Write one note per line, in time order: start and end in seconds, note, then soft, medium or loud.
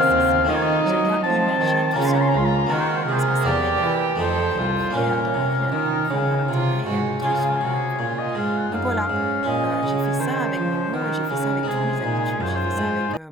0.00 0.11 D#3 medium
0.00 0.44 A#3 medium
0.00 0.45 C4 medium
0.00 0.48 C4 medium
0.00 0.46 F#4 medium
0.00 0.51 F5 loud
0.11 0.49 D#2 medium
0.11 0.45 D#2 medium
0.44 0.85 D#3 medium
0.44 0.82 A3 medium
0.44 1.92 C4 medium
0.44 1.93 F4 medium
0.48 0.82 D#3 medium
0.48 1.22 D#4 medium
0.48 0.56 D#5 medium
0.55 0.64 C#5 medium
0.62 1.22 D#5 medium
0.86 1.23 F#3 medium
0.86 1.20 F#3 medium
1.23 1.59 F3 medium
1.23 1.57 F3 medium
1.23 1.96 C4 medium
1.23 1.98 A5 loud
1.61 1.94 D#3 medium
1.61 1.96 D#3 medium
1.93 2.36 C#3 medium
1.93 2.65 A#3 medium
1.93 2.67 C#4 medium
1.93 2.68 F4 medium
1.93 2.07 A#5 medium
1.97 2.30 C#3 medium
1.97 2.35 C#4 medium
2.05 2.15 C6 medium
2.14 2.23 A#5 medium
2.21 2.30 C6 medium
2.29 2.39 A#5 medium
2.34 2.68 C#2 medium
2.34 2.70 C#2 medium
2.34 2.70 F4 medium
2.34 2.46 C6 medium
2.45 2.73 A#5 loud
2.66 3.07 D#3 medium
2.66 3.40 A#3 soft
2.66 3.42 C4 medium
2.66 3.43 F#4 medium
2.71 3.04 D#3 medium
2.71 3.07 F#4 medium
2.71 2.81 A#4 medium
2.79 2.89 C5 medium
2.87 2.97 A#4 medium
2.95 3.04 C5 medium
3.03 3.13 A#4 medium
3.08 3.46 C3 medium
3.08 3.42 C3 medium
3.08 3.47 G#4 medium
3.12 3.20 C5 medium
3.19 3.45 A#4 medium
3.41 3.82 E2 medium
3.41 4.16 A#3 soft
3.41 4.16 C4 soft
3.41 4.17 G4 soft
3.46 3.79 E2 medium
3.46 4.20 G4 medium
3.46 3.93 D5 loud
3.82 4.19 E3 medium
3.82 4.17 E3 medium
4.16 4.57 F2 medium
4.16 4.91 A3 soft
4.16 4.92 C4 soft
4.16 4.93 D#4 soft
4.20 4.54 F2 medium
4.20 4.60 A4 medium
4.20 4.96 C5 medium
4.57 4.95 C2 medium
4.57 4.92 C2 medium
4.57 4.97 F4 medium
4.90 7.17 A#3 soft
4.90 7.18 C#4 soft
4.90 7.19 F4 soft
4.95 5.30 A#2 medium
4.95 5.36 A#2 medium
4.95 5.65 C#4 medium
4.95 6.86 A#4 medium
5.34 5.69 C3 medium
5.34 5.74 C3 medium
5.71 6.06 D#3 soft
5.71 6.11 D#3 medium
5.71 6.11 D#4 medium
6.10 6.44 C#3 medium
6.10 6.48 C#3 medium
6.10 6.46 C#4 medium
6.47 6.83 C3 soft
6.47 6.86 C3 medium
6.47 6.85 F4 medium
6.86 7.20 G#2 soft
6.86 7.24 G#2 medium
6.86 7.21 F#4 medium
7.22 7.58 C#3 soft
7.22 7.59 C#3 medium
7.22 9.41 C#4 soft
7.22 7.58 F4 soft
7.22 9.42 F4 soft
7.22 7.34 G#4 medium
7.32 7.41 A#4 medium
7.40 7.51 G#4 medium
7.49 7.59 A#4 medium
7.57 7.95 C3 soft
7.57 7.97 F#4 soft
7.57 7.67 G#4 medium
7.63 8.01 C3 soft
7.63 7.75 A#4 soft
7.74 7.99 G#4 medium
7.98 8.32 A#2 soft
7.98 8.36 A#2 medium
7.98 8.74 F4 soft
7.98 8.20 C#5 medium
8.18 8.36 D#5 medium
8.35 8.69 G#2 soft
8.35 8.72 G#2 soft
8.35 8.58 F5 medium
8.56 8.75 F#5 medium
8.72 9.06 F#2 soft
8.72 9.09 F#2 medium
8.72 9.09 D#4 medium
8.72 9.49 F5 medium
9.09 9.42 G#2 soft
9.09 9.46 G#2 soft
9.09 10.96 C#4 medium
9.43 9.79 A#2 soft
9.43 11.62 C#4 soft
9.43 11.62 F4 soft
9.47 9.83 A#2 medium
9.47 10.02 D#5 medium
9.83 10.16 C#3 soft
9.83 10.22 C#3 medium
10.02 10.19 C#5 medium
10.20 10.53 D#3 soft
10.20 10.57 D#3 medium
10.20 10.92 C5 medium
10.57 10.90 F3 soft
10.57 10.93 F3 medium
10.94 11.27 D#3 soft
10.94 11.30 D#3 medium
10.94 11.30 D#4 medium
10.94 11.70 A#4 medium
11.30 11.63 C#3 soft
11.30 11.67 C#3 medium
11.30 11.66 C#4 medium
11.63 13.17 G#3 soft
11.63 12.02 C4 soft
11.63 13.17 D#4 soft
11.68 12.03 C3 medium
11.68 12.01 C3 soft
11.68 12.43 G#4 medium
12.03 12.37 A#2 soft
12.03 12.40 A#2 medium
12.03 12.39 D#4 medium
12.39 12.76 F#2 medium
12.39 12.73 F#2 soft
12.39 13.11 F4 medium
12.39 12.50 C5 medium
12.49 12.56 C#5 medium
12.55 13.15 C5 medium
12.77 13.12 G#2 medium
12.77 13.10 G#2 soft
13.12 13.17 A#2 medium
13.12 13.17 A#2 soft
13.12 13.17 D#4 medium
13.12 13.17 D#5 medium